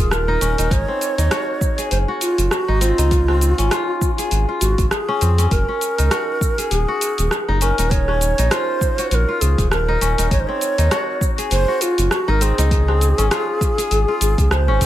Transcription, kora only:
Already playing: C#4 D#4 F4
0.28 D#4
0.41 C#4
0.58 D#4
0.88 C4
1.18 D#4
1.31 F#4
1.78 G#4
2.08 F#4
2.68 D#4
2.81 C4
2.98 D#4
3.28 C4
3.58 C#4
3.71 F4
4.18 G#4
4.49 F4
5.08 C#4
5.21 C4
5.38 C#4
5.68 C#4
5.98 D#4
6.11 F#4
6.58 G#4
6.88 F#4
7.48 D#4
7.62 C#4
7.79 D#4
8.09 C#4
8.39 D#4
8.51 F4
8.99 F#4
9.29 F4
9.88 D#4
10.01 C#4
10.18 D#4
10.49 C4
10.78 D#4
10.91 F#4
11.38 G#4
11.68 F#4
12.28 D#4
12.41 C4
12.58 D#4
12.88 C4
13.18 C#4
13.31 F4
13.78 G#4
14.08 F4
14.68 C#4
14.81 C4

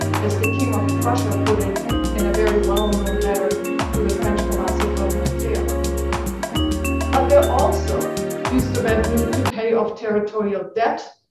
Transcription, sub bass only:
0.01 G2
1.89 A#1
3.93 C#2
4.22 A#1
4.67 C#2
6.55 D#2
8.59 G2
8.88 D#2
9.32 G2

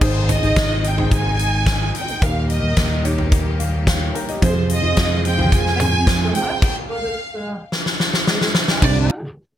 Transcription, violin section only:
0.03 C5
0.30 D#5
0.87 G5
1.14 G#5
1.98 G5
2.24 F5
2.50 D#5
4.44 C5
4.72 D#5
5.26 G5
5.54 G#5
6.35 G5
6.63 G5
6.90 F5
8.83 D5

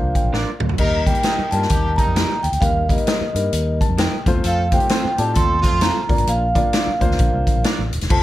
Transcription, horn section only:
0.78 D#4 G4 A#4
1.06 A#3 D#4 G4
1.23 G3 A#3 D#4
1.51 A#3 D4 F4
1.69 A#3 D#4 G4
1.97 G3 A#3 D#4
4.43 C4 F4 A4
4.71 C4 D#4 G4
4.88 A3 C4 F4
5.16 C4 D#4 G4
5.34 C4 F4 A4
5.61 A3 C4 F4

